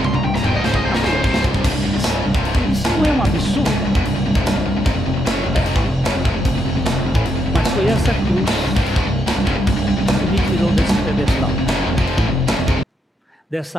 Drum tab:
CC |----------------|x---x---x---x---|x---x---x---x---|x---x---x---x---|
SD |---o--o--oo--o--|----o-------o---|----o-------o---|----o-------o---|
T1 |oo--------------|----------------|----------------|----------------|
T2 |----o-----------|----------------|----------------|----------------|
FT |----------------|----------------|----------------|----------------|
BD |-------o----o-oo|o------o-o----o-|o------o---o----|o------o-o----o-|

CC |x---x---x---x---|x---x---x---x---|x---x---x---x---|x---x---x---x---|
SD |----o-------o-o-|----o-------o---|----o-------o---|----o-------o---|
T1 |----------------|----------------|----------------|----------------|
T2 |----------------|----------------|----------------|----------------|
FT |---------------o|----------------|----------------|----------------|
BD |o------o---o----|o------o-o----o-|o------o---o----|o------o-o----o-|